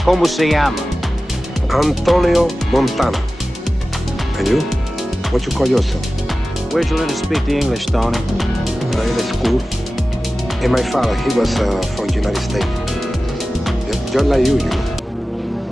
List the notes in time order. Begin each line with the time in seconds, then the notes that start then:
Already playing: B3 E4 A#5
0.00 F#4 G#4 D#5
0.13 closed hi-hat
0.24 B3 E4 F#4 G#4 D#5, open hi-hat
0.38 muted clean electric guitar stroke, closed hi-hat
0.50 E1 F#3 E4 F#4 G#4 A4 C#5, kick, closed hi-hat
0.66 closed hi-hat
0.76 A3 C#4 E4 G#4 C#5, open hi-hat
0.91 E2, closed hi-hat
1.03 kick, clap, closed hi-hat
1.18 closed hi-hat
1.29 B1, muted clean electric guitar stroke, open hi-hat
1.44 muted clean electric guitar stroke, closed hi-hat
1.55 muted clean electric guitar stroke, muted fingered electric bass stroke, kick, closed hi-hat
1.70 E1, muted clean electric guitar stroke, closed hi-hat
1.82 muted clean electric guitar stroke, open hi-hat
1.96 A3 C#4 E4 C#5 G#5, closed hi-hat
2.08 E1 E4 G#4 A4 C#5, kick, clap, closed hi-hat
2.23 closed hi-hat
2.34 A3 C#4 E4 C#5 G#5, open hi-hat
2.49 muted clean electric guitar stroke, closed hi-hat
2.61 E1 E4 G#4 A4 C#5, kick, closed hi-hat
2.76 closed hi-hat
2.87 A3 C#4 E4 G#4 C#5, open hi-hat
3.02 E2, closed hi-hat
3.14 kick, clap, closed hi-hat
3.29 closed hi-hat
3.40 B1, muted clean electric guitar stroke, open hi-hat
3.55 muted clean electric guitar stroke, closed hi-hat
3.66 muted clean electric guitar stroke, kick, closed hi-hat
3.81 E1, muted clean electric guitar stroke, closed hi-hat
3.93 muted clean electric guitar stroke, clap, open hi-hat
4.07 A3 C#4 E4 C#5 G#5, closed hi-hat
4.19 F#1 E4 G#4 A4 C#5, kick, clap, closed hi-hat
4.34 closed hi-hat
4.45 A#3 E4 F#4 G#4 A#4 C#5 E5, open hi-hat
4.60 closed hi-hat
4.72 F#1, kick, closed hi-hat
4.87 closed hi-hat
4.97 A#3 E4 F#4 G#4 C#5, open hi-hat
5.12 F#2, closed hi-hat
5.25 kick, clap, closed hi-hat
5.39 closed hi-hat
5.51 C#2, muted clean electric guitar stroke, open hi-hat
5.65 muted clean electric guitar stroke, closed hi-hat
5.77 muted clean electric guitar stroke, muted fingered electric bass stroke, kick, closed hi-hat
5.91 F#1, muted clean electric guitar stroke, closed hi-hat
6.03 muted clean electric guitar stroke, open hi-hat
6.17 A#3 E4 F#4 G#4 C#5, closed hi-hat
6.30 F#1 F#4 G#4 A#4 E5, kick, clap, closed hi-hat
6.45 closed hi-hat
6.55 A#3 E4 F#4 G#4 C#5, open hi-hat
6.70 muted clean electric guitar stroke, closed hi-hat
6.82 F#1 F#4 G#4 A#4 C#5, kick, closed hi-hat
6.97 open hi-hat
7.08 A#3 E4 F#4 G#4 C#5, open hi-hat
7.23 F#2, closed hi-hat
7.35 kick, clap, closed hi-hat
7.50 closed hi-hat
7.61 C#2, muted clean electric guitar stroke, open hi-hat
7.76 muted clean electric guitar stroke, closed hi-hat
7.87 muted clean electric guitar stroke, kick, closed hi-hat
8.02 F#1, muted clean electric guitar stroke, closed hi-hat
8.13 muted clean electric guitar stroke, clap, open hi-hat, high tom
8.28 A#3 E4 F#4 G#4 C#5, closed hi-hat, high tom
8.40 E1 F#4 G#4 A#4 F#5, kick, clap, closed hi-hat, mid tom
8.55 closed hi-hat, mid tom
8.65 B3 D#4 F#4 A#4 D#5, open hi-hat
8.81 muted clean electric guitar stroke, closed hi-hat, mid tom
8.92 B1 F#3 F#4 A#4 B4 D#5, kick, closed hi-hat, crash, shaker
9.07 closed hi-hat, low conga
9.18 B3 D#4 F#4 A#4 D#5, open hi-hat, shaker
9.33 F#1, closed hi-hat, shaker
9.45 D#5, kick, clap, closed hi-hat, high conga, shaker
9.60 closed hi-hat
9.71 F#1, muted clean electric guitar stroke, open hi-hat, high conga, shaker
9.86 muted clean electric guitar stroke, closed hi-hat, shaker
9.97 D#5, muted clean electric guitar stroke, muted fingered electric bass stroke, kick, closed hi-hat, shaker
10.12 B1, muted clean electric guitar stroke, closed hi-hat
10.24 muted clean electric guitar stroke, open hi-hat, shaker
10.38 D#3 B3 F#4 E5 F#5 A#5, closed hi-hat, shaker
10.50 B1 F#4 A#4 B4 D#5, kick, clap, closed hi-hat, shaker
10.66 closed hi-hat
10.76 B3 D#4 F#4 D#5 F#5 A#5, open hi-hat, shaker
10.91 muted clean electric guitar stroke, closed hi-hat, shaker
11.03 B1 F#4 A#4 B4 D#5, kick, closed hi-hat, shaker
11.18 closed hi-hat, low conga
11.29 B3 D#4 F#4 A#4 C#5 D#5, open hi-hat, shaker
11.44 F#1, closed hi-hat, shaker
11.56 kick, clap, closed hi-hat, high conga, shaker
11.71 closed hi-hat
11.82 F#1 D#5, muted clean electric guitar stroke, open hi-hat, high conga, shaker
11.96 muted clean electric guitar stroke, closed hi-hat, shaker
12.08 muted clean electric guitar stroke, kick, closed hi-hat, shaker
12.22 B1, muted clean electric guitar stroke, closed hi-hat
12.34 muted clean electric guitar stroke, clap, open hi-hat, shaker
12.49 B3 D#4 F#4 D#5 A#5, closed hi-hat, shaker
12.60 E1 F#4 A#4 B4 D#5, kick, clap, closed hi-hat, shaker
12.76 closed hi-hat
12.87 B3 E4 F#4 G#4 B4 D#5 E5 D#6, open hi-hat, shaker
13.02 closed hi-hat, shaker
13.14 E1, kick, closed hi-hat, shaker
13.29 closed hi-hat, low conga
13.40 B3 E4 F#4 G#4 D#5, open hi-hat, shaker
13.55 E2, closed hi-hat, shaker
13.67 D#5, kick, clap, closed hi-hat, high conga, shaker
13.81 closed hi-hat
13.92 B1, muted clean electric guitar stroke, open hi-hat, high conga, shaker
14.07 muted clean electric guitar stroke, closed hi-hat, shaker
14.19 D#5, muted clean electric guitar stroke, muted fingered electric bass stroke, kick, closed hi-hat, shaker
14.33 E1, muted clean electric guitar stroke, closed hi-hat
14.45 muted clean electric guitar stroke, open hi-hat, shaker
14.60 B3 E4 F#4 G#4 E5 D#6, closed hi-hat, shaker
14.72 E1 F#4 G#4 D#5 E5, kick, clap, closed hi-hat, shaker
14.86 closed hi-hat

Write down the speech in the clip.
¿Cómo se llama? Antonio Montana. And you? What you call yourself? Where'd you learn to speak the English, Tony? Uh, in a school. And my father, he was uh, from United States. Yeah, just like you, you know.